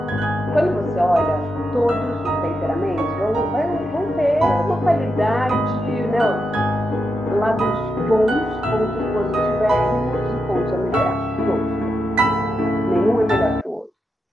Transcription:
Already playing: G#1 G#2 D#3 B3 G#4 D#5 F#5 B5 D#6 F#6
0.08 G#1 G#2 G#6
0.18 F#6 G#6
0.23 G#5 D#6
0.47 D#3 B3 G#4
0.84 D#3 B3 G#4
1.16 G1 G2 D#5 A#5 D#6
1.55 D#3 C#4 A#4
1.89 D#3 C#4 A#4 E5 E6
2.25 G1 G2 D#5 A#5 D#6
2.64 D#3 C#4 A#4
2.98 D#3 C#4 A#4 C#5 C#6
3.35 G1 G2 A#4 G5 A#5
3.72 D#3 C#4 A#4
4.08 D#3 C#4 A#4
4.41 G#1 G#2 B4 G#5 B5
4.81 D#3 B3 G#4
5.16 D#3 B3 G#4
5.49 G#1 G#2 D#5 B5 D#6
5.87 D#3 B3 G#4
6.20 D#3 B3 G#4 F#5 F#6
6.54 G#1 G#2 G#5 D#6 G#6
6.91 D#3 B3 G#4
7.26 D#3 B3 G#4
7.56 B0 D#6
7.60 B1 D#5 B5
7.97 D#3 B3 G#4
8.28 D#3 B3 G#4 F#5 F#6
8.63 B0 B1 E5 E6
8.99 D#3 B3 G#4
9.34 D#3 B3 G#4 D#5 D#6
9.69 B0 B1 B4 G#5 B5
10.13 D#3 B3 G#4
10.54 D#3 B3 G#4
10.92 C#2 E5 C#6 E6
10.96 C#1
11.38 C#3 A3 E4
11.80 C#3 A3 E4
12.18 C#1 C#2 B5 E6 B6
12.58 C#3 A3 E4
12.95 C#3 A3 E4
13.29 C#1 C#2 A5 E6 A6

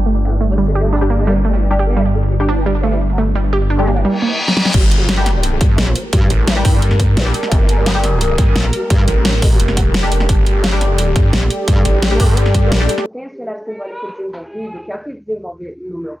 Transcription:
Already playing: G1 G4 A4 D5
0.06 A3
0.41 A3
0.58 G3
0.75 G4
0.93 D4
1.01 G3 D4 G4
1.10 A#3
1.27 G3
1.45 A3
1.71 G3 D4 G4
1.79 G4
1.97 G3
2.40 G3 D4 G4
2.49 D4
2.66 G3
2.83 A3
3.18 A3
3.35 G3
3.53 G4
3.70 D4
3.79 G3 D4 G4
3.87 A#3
4.05 G3, reverse cymbal
4.22 A#3
4.48 snare
4.57 G3, snare
4.65 snare
4.74 G1 G4 A4 A#4, kick, closed hi-hat, crash, impact
4.91 closed hi-hat
5.09 snare, closed hi-hat
5.17 G3 D4 G4
5.26 snare, closed hi-hat
5.43 closed hi-hat
5.61 G2, kick, closed hi-hat
5.78 A#1, snare, closed hi-hat
5.87 snare
5.96 closed hi-hat
6.13 G2, kick, closed hi-hat
6.30 A1, closed hi-hat
6.47 snare, closed hi-hat
6.56 G3 D4 G4
6.65 G2, kick, open hi-hat
6.82 closed hi-hat
6.91 snare
7.00 G2, kick, closed hi-hat
7.17 A#1, snare, closed hi-hat
7.26 G3 D4 G4
7.34 closed hi-hat
7.43 snare
7.52 G1, kick, closed hi-hat
7.69 closed hi-hat
7.86 snare, closed hi-hat
7.95 G3 D4 G4
8.04 snare, closed hi-hat
8.21 closed hi-hat
8.38 G2, kick, closed hi-hat
8.56 A#1, snare, closed hi-hat
8.64 snare
8.73 closed hi-hat
8.90 G2, kick, closed hi-hat
9.08 A1, closed hi-hat
9.25 snare, closed hi-hat
9.42 A1, kick, open hi-hat
9.60 F1, closed hi-hat
9.68 snare
9.77 kick, closed hi-hat
9.94 snare, closed hi-hat
10.03 G3 D4 G4
10.12 F1, closed hi-hat
10.20 snare
10.29 G1 D5, kick, closed hi-hat
10.46 closed hi-hat
10.64 snare, closed hi-hat
10.72 G3 D4 G4
10.81 snare, closed hi-hat
10.98 closed hi-hat
11.16 G2, kick, closed hi-hat
11.33 A#1, snare, closed hi-hat
11.42 snare
11.50 closed hi-hat
11.68 G2, kick, closed hi-hat
11.85 A1, closed hi-hat
12.02 snare, closed hi-hat
12.11 G3 D4 G4
12.20 G2, kick, open hi-hat
12.37 closed hi-hat
12.46 snare
12.54 G2, kick, closed hi-hat
12.72 A#1, snare, closed hi-hat
12.80 G3 D4 G4
12.89 closed hi-hat
12.98 snare

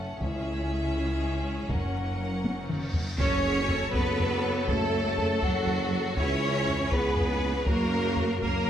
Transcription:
Already playing: F#1 F#2 A3 C#4 A4 F#5
0.20 C#2 C#3 C#4 E4 G#4 E5, taiko
0.95 G#3
1.69 F#1 F#2 A#3 C#4 A#4 F#5, taiko, cymbal swell
2.44 taiko high
2.69 taiko mid
2.94 taiko low
3.18 F#1 F#2 C#3 F#3 C#4 A4 C#5, taiko, impact
3.44 G#4
3.69 A4, taiko low
3.93 F#1 F#2 B3 B4, taiko
4.18 taiko low
4.68 F#1 F#2 A3 A4, taiko
5.18 taiko low
5.42 F#1 F#2 F#3 F#4, taiko
5.67 taiko low
6.17 C#2 C#3 E3 C#4 E4 G#4 C#5, taiko
6.67 taiko low
6.91 C#2 B3 G#4 B4, taiko
7.17 taiko low
7.66 F#1 F#2 F#3 A#3 F#4 A#4, taiko
8.17 taiko low
8.41 F#1 F#2 A#3 A#4, taiko
8.67 taiko low

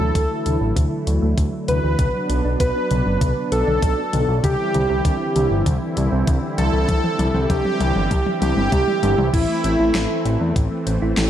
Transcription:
Already playing: D3 E3 F#3 A3 E4 A4
0.00 D2 A3, mid tom
0.15 D2 D4, kick, closed hi-hat
0.30 A3
0.46 D2 F#3, closed hi-hat, mid tom
0.61 A1 E3
0.76 D2 D3, kick, closed hi-hat, mid tom
0.92 E3
1.07 D2 F#3, closed hi-hat
1.22 D2 A3
1.37 D2 D4, kick, closed hi-hat
1.53 A3
1.68 D2 F#3 B4, closed hi-hat, mid tom
1.84 D2 E3
1.99 B1 D3 B3 D4, kick, closed hi-hat, mid tom
2.14 F#3
2.29 B1 B3, closed hi-hat
2.45 B1 D4
2.60 B1 F#4 B4, kick, closed hi-hat
2.75 D4
2.91 B1 B3, closed hi-hat, mid tom
3.06 F#1 F#3
3.21 B1 D3, kick, closed hi-hat, mid tom
3.37 F#3
3.52 B1 B3 A4, closed hi-hat
3.67 B1 D4, mid tom
3.82 B1 F#4, kick, closed hi-hat
3.98 D4
4.13 B1 B3, closed hi-hat, mid tom
4.28 B1 F#3
4.44 C2 D3 E3 G3 C4 E4 G4, kick, closed hi-hat, mid tom
4.59 E3
4.74 C2 G3, closed hi-hat, mid tom
4.90 C2 C4
5.05 C2 D4, kick, closed hi-hat, mid tom
5.20 C4
5.36 C2 G3, closed hi-hat, mid tom
5.51 G1 E3
5.66 C2 D3, kick, closed hi-hat, mid tom
5.82 E3
5.97 C2 G3, closed hi-hat, mid tom
6.12 C2 C4
6.27 C2 D4, kick, closed hi-hat, mid tom
6.43 C4
6.58 C2 G3 A4, closed hi-hat, mid tom
6.73 C2 E3
6.89 C2 D3, kick, closed hi-hat, mid tom
7.04 E3, mid tom
7.19 C2 G3, closed hi-hat, mid tom
7.35 C2 C4, mid tom
7.50 C2 D4 G4, kick, closed hi-hat, mid tom
7.65 C4, mid tom
7.80 C2 G3, closed hi-hat, mid tom
7.96 G1 E3, mid tom
8.11 C2 D3, kick, closed hi-hat, mid tom
8.26 E3, mid tom
8.42 C2 G3 G4, closed hi-hat, mid tom
8.57 G1 C4, mid tom
8.72 C2 D4, kick, closed hi-hat, mid tom
8.88 C4, mid tom
9.03 G1 G3, closed hi-hat, mid tom
9.18 C2 E3, mid tom
9.34 A1 E3 A3 C4 E4, kick, closed hi-hat, crash
9.49 A3
9.64 A1 C4, closed hi-hat
9.79 A1 E4
9.95 A1 A4, snare, closed hi-hat
10.10 E4
10.25 A1 C4, closed hi-hat
10.41 E2 A3
10.56 A1 E3, kick, closed hi-hat
10.71 A3
10.87 A1 C4, closed hi-hat
11.02 A1 E4
11.17 A1 A4, snare, closed hi-hat

